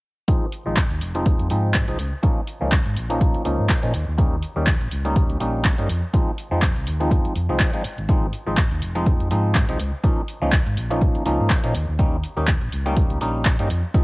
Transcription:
0.28 clav F3 G#3 C4 D#4, kick, closed hi-hat
0.53 open hi-hat
0.66 fingered electric bass G#1, clav F3 G#3 C4 D#4
0.77 kick, clap, closed hi-hat
0.91 fingered electric bass D#2, closed hi-hat
1.01 fingered electric bass F1, open hi-hat
1.15 clav F3 G#3 C4 D#4, closed hi-hat
1.26 kick, closed hi-hat
1.39 fingered electric bass F2, closed hi-hat
1.50 fingered electric bass G#2, clav F3 G#3 C4 D#4, open hi-hat
1.74 kick, clap, closed hi-hat
1.88 fingered electric bass C2, clav F3 G#3 C4 D#4, closed hi-hat
1.99 fingered electric bass C#2, open hi-hat
2.23 clav F3 A#3 C#4 D#4, kick, closed hi-hat
2.47 open hi-hat
2.61 fingered electric bass C#2, clav F3 A#3 C#4 D#4
2.72 kick, clap, closed hi-hat
2.86 fingered electric bass G#2, closed hi-hat
2.96 fingered electric bass A#1, open hi-hat
3.10 clav F3 A#3 C#4 D#4, closed hi-hat
3.21 kick, closed hi-hat
3.34 muted fingered electric bass stroke, closed hi-hat
3.45 fingered electric bass C#2, clav F3 A#3 C#4 D#4, open hi-hat
3.59 fingered electric bass G#2
3.69 kick, clap, closed hi-hat
3.83 fingered electric bass A#2, clav F3 A#3 C#4 D#4, closed hi-hat
3.94 fingered electric bass D#2, open hi-hat
4.08 fingered electric bass D#2
4.18 clav G3 A#3 C#4 D#4, kick, closed hi-hat
4.43 open hi-hat
4.56 fingered electric bass D#2, clav G3 A#3 C#4 D#4
4.67 kick, clap, closed hi-hat
4.81 fingered electric bass A#1, closed hi-hat
4.91 fingered electric bass C#2, open hi-hat
5.05 clav G3 A#3 C#4 D#4, closed hi-hat
5.16 kick, closed hi-hat
5.30 fingered electric bass C#2, closed hi-hat
5.40 fingered electric bass A#1, clav G3 A#3 C#4 D#4, open hi-hat
5.65 kick, clap, closed hi-hat
5.78 fingered electric bass G2, clav G3 A#3 C#4 D#4, closed hi-hat
5.89 fingered electric bass F2, open hi-hat
6.13 clav F3 G#3 C4 D#4, kick, closed hi-hat
6.38 open hi-hat
6.51 fingered electric bass F2, clav F3 G#3 C4 D#4
6.62 kick, clap, closed hi-hat
6.76 fingered electric bass C2, closed hi-hat
6.87 fingered electric bass D#2, open hi-hat
7.00 clav F3 G#3 C4 D#4, closed hi-hat
7.11 kick, closed hi-hat
7.25 muted fingered electric bass stroke, closed hi-hat
7.36 fingered electric bass F2, open hi-hat
7.49 fingered electric bass C2, clav F3 G#3 C4 D#4
7.60 kick, clap, closed hi-hat
7.73 clav F3 G#3 C4 D#4, closed hi-hat
7.84 muted fingered electric bass stroke, open hi-hat
7.98 fingered electric bass G#1, closed hi-hat
8.09 clav F3 G#3 C4 D#4, kick, closed hi-hat
8.33 open hi-hat
8.47 fingered electric bass G#1, clav F3 G#3 C4 D#4
8.57 kick, clap, closed hi-hat
8.71 fingered electric bass D#2, closed hi-hat
8.82 fingered electric bass F1, open hi-hat
8.95 clav F3 G#3 C4 D#4, closed hi-hat
9.06 kick, closed hi-hat
9.20 fingered electric bass F2, closed hi-hat
9.31 fingered electric bass G#2, clav F3 G#3 C4 D#4, open hi-hat
9.55 kick, clap, closed hi-hat
9.68 fingered electric bass C2, clav F3 G#3 C4 D#4, closed hi-hat
9.80 fingered electric bass C#2, open hi-hat
10.04 clav F3 A#3 C#4 D#4, kick, closed hi-hat
10.28 open hi-hat
10.42 fingered electric bass C#2, clav F3 A#3 C#4 D#4
10.52 kick, clap, closed hi-hat
10.66 fingered electric bass G#2, closed hi-hat
10.77 fingered electric bass A#1, open hi-hat
10.90 clav F3 A#3 C#4 D#4, closed hi-hat
11.01 kick, closed hi-hat
11.15 muted fingered electric bass stroke, closed hi-hat
11.26 fingered electric bass C#2, clav F3 A#3 C#4 D#4, open hi-hat
11.40 fingered electric bass G#2
11.50 kick, clap, closed hi-hat
11.63 fingered electric bass A#2, clav F3 A#3 C#4 D#4, closed hi-hat
11.75 fingered electric bass D#2, open hi-hat
11.88 fingered electric bass D#2
11.99 clav G3 A#3 C#4 D#4, kick, closed hi-hat
12.24 open hi-hat
12.37 fingered electric bass D#2, clav G3 A#3 C#4 D#4
12.47 kick, clap, closed hi-hat
12.62 fingered electric bass A#1, closed hi-hat
12.72 fingered electric bass C#2, open hi-hat
12.86 clav G3 A#3 C#4 D#4, closed hi-hat
12.96 kick, closed hi-hat
13.10 fingered electric bass C#2, closed hi-hat
13.21 fingered electric bass A#1, clav G3 A#3 C#4 D#4, open hi-hat
13.45 kick, clap, closed hi-hat
13.59 fingered electric bass G2, clav G3 A#3 C#4 D#4, closed hi-hat
13.70 fingered electric bass F2, open hi-hat
13.94 clav F3 G#3 C4 D#4, kick, closed hi-hat

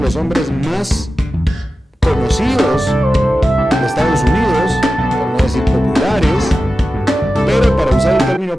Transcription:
0.06 kick, closed hi-hat
0.22 slap bass B1
0.35 snare, clap, closed hi-hat
0.50 slap bass B1
0.63 slap bass B2, closed hi-hat
0.90 slap bass D2, kick, closed hi-hat
1.18 slap bass D3, kick, closed hi-hat
1.34 slap bass E2
1.47 kick, crash
2.02 slap bass G1, analog polysynth B3 D4 F#4 G4, horn section B3 G4 B4, kick, closed hi-hat
2.10 analog polysynth A4
2.30 kick, closed hi-hat
2.46 slap bass G2
2.59 analog synth lead D5, snare, clap, closed hi-hat
2.74 slap bass G1
2.86 slap bass C2, horn section A3 D4 E4 A4, analog polysynth D4 E4 G4 A4, closed hi-hat
3.03 analog synth lead C5
3.14 kick, closed hi-hat
3.42 slap bass C2, analog synth lead E5, kick, closed hi-hat
3.58 analog polysynth D4 E4 G4 A4
3.71 slap bass C3, analog synth lead G5, snare, clap, closed hi-hat
3.98 slap bass B1, horn section A3 D4 F#4 A4, analog polysynth B3 D4 F#4 A4, analog synth lead A5, closed hi-hat
4.14 slap bass F#1
4.27 slap bass B1, horn section A3 D4 F#4 A4, kick, closed hi-hat
4.54 analog polysynth B3 D4 F#4 A4, closed hi-hat
4.70 slap bass B1
4.83 analog polysynth B3 D4 F#4 A4, snare, clap, closed hi-hat
4.98 slap bass B1, analog polysynth B3 D4 F#4 A4
5.11 slap bass B2, horn section A3 D4 F#4 A4, closed hi-hat
5.38 slap bass D2, kick, closed hi-hat
5.54 analog polysynth C4 E4 F#4 A4
5.67 slap bass C2, kick, closed hi-hat
5.95 snare, clap, closed hi-hat
6.10 slap bass B1
6.23 slap bass C2, horn section A3 D4 F#4 A4, kick, closed hi-hat
6.38 slap bass D2, analog polysynth C4 E4 F#4 A4
6.51 slap bass G1, analog polysynth B3 D4 F#4 A4, horn section B3 G4 B4, kick, closed hi-hat
6.79 kick, closed hi-hat
6.94 slap bass G2
7.07 analog synth lead D5, snare, clap, closed hi-hat
7.22 slap bass G1
7.35 slap bass C2, horn section A3 D4 E4 A4, analog polysynth D4 E4 G4 A4, closed hi-hat
7.51 analog synth lead C5
7.63 kick, closed hi-hat
7.91 slap bass C2, analog synth lead E5, kick, closed hi-hat
8.06 analog polysynth D4 E4 G4 A4
8.19 slap bass C3, analog synth lead G5, snare, clap, closed hi-hat

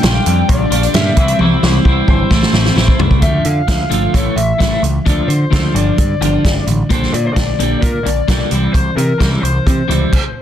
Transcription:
0.03 picked electric bass A#1, clean electric guitar D3 G3 D4 F4, lead electric guitar G5, snare, closed hi-hat
0.26 picked electric bass F2, closed hi-hat
0.49 picked electric bass A#1, lead electric guitar D5, kick, closed hi-hat
0.71 picked electric bass A#1, clean electric guitar G3 D4 F4, closed hi-hat
0.83 closed hi-hat
0.93 picked electric bass G2, clean electric guitar A#2 D3 G3 D4 F4, lead electric guitar E5, snare, closed hi-hat
1.17 picked electric bass C2, clean electric guitar C3 E3 G3 C4 E4, kick, closed hi-hat
1.28 closed hi-hat
1.39 picked electric bass C2, clean electric guitar C3 E3 G3 C4 E4, lead electric guitar C5, high tom
1.63 picked electric bass C2, clean electric guitar G3 C4 E4, snare
1.85 picked electric bass C2, clean electric guitar E3 G3 C4 E4, kick
2.08 picked electric bass G1, lead electric guitar C5, kick
2.30 picked electric bass A1, clean electric guitar A2 E3 A3 C4 E4, kick, snare
2.42 snare
2.53 picked electric bass A1, clean electric guitar A3 C4 E4, snare
2.66 snare
2.76 picked electric bass A1, clean electric guitar A2 E3 A3 C4 E4, snare
2.88 kick
2.98 picked electric bass C2, clean electric guitar A3 C4 E4, floor tom
3.11 kick
3.21 picked electric bass D2, clean electric guitar D3 F3 A3, lead electric guitar E5, kick, closed hi-hat
3.44 clean electric guitar D3 F3, picked electric bass D3, lead electric guitar F5, closed hi-hat
3.68 picked electric bass D2, clean electric guitar D3 F3, lead electric guitar F5, kick, snare, closed hi-hat
3.90 picked electric bass G1, clean electric guitar D3 F3 A3, closed hi-hat
4.13 picked electric bass A1, clean electric guitar A2 E3 A3, lead electric guitar C#5, kick, closed hi-hat
4.36 picked electric bass A1, clean electric guitar A2 E3, lead electric guitar E5, closed hi-hat
4.58 picked electric bass A1, clean electric guitar A2 E3 A3, kick, snare, closed hi-hat
4.82 picked electric bass C#2, clean electric guitar A2 E3, closed hi-hat
5.06 picked electric bass D2, clean electric guitar D3 F3 A3, lead electric guitar D5, kick, closed hi-hat
5.28 picked electric bass D3, clean electric guitar D3 F3, lead electric guitar C5, closed hi-hat
5.50 picked electric bass D2, clean electric guitar D3 F3 A3, lead electric guitar C5, kick, snare, closed hi-hat
5.74 picked electric bass G1, clean electric guitar G2 D3 F3, lead electric guitar D5, closed hi-hat
5.97 clean electric guitar G2 D3, picked electric bass G2, kick, closed hi-hat
6.21 picked electric bass G1, clean electric guitar G2 D3 F3, closed hi-hat
6.44 picked electric bass G1, clean electric guitar D3, kick, snare, closed hi-hat
6.67 picked electric bass A1, clean electric guitar G2 D3, closed hi-hat
6.89 picked electric bass A#1, clean electric guitar A#2 D3 G3, lead electric guitar C5, kick, closed hi-hat
7.03 snare
7.14 picked electric bass A#2, clean electric guitar A#2 D3, lead electric guitar D5, closed hi-hat
7.27 lead electric guitar C5
7.33 picked electric bass A#1, clean electric guitar A#2 D3, lead electric guitar D5, kick, snare, closed hi-hat
7.59 picked electric bass A#1, clean electric guitar A#2 D3 G3, closed hi-hat
7.82 picked electric bass A#2, lead electric guitar A#4, kick, closed hi-hat
8.03 picked electric bass A#1, clean electric guitar A#2 D3, lead electric guitar D5, closed hi-hat
8.28 picked electric bass B1, clean electric guitar A#2 D3 G3, kick, snare, closed hi-hat
8.51 picked electric bass C2, clean electric guitar C3 E3 G3, closed hi-hat
8.73 picked electric bass C2, clean electric guitar C3 E3, lead electric guitar C5, kick, closed hi-hat
8.97 picked electric bass C3, clean electric guitar C3 E3, lead electric guitar A#4, closed hi-hat
9.19 picked electric bass C2, clean electric guitar C3 E3 G3, lead electric guitar A#4, kick, snare, closed hi-hat
9.42 picked electric bass C2, clean electric guitar C3 E3, lead electric guitar C5, closed hi-hat
9.66 picked electric bass C3, clean electric guitar C3 E3, kick, closed hi-hat
9.88 picked electric bass C#2, clean electric guitar C3 E3 G3, closed hi-hat
10.13 kick, crash

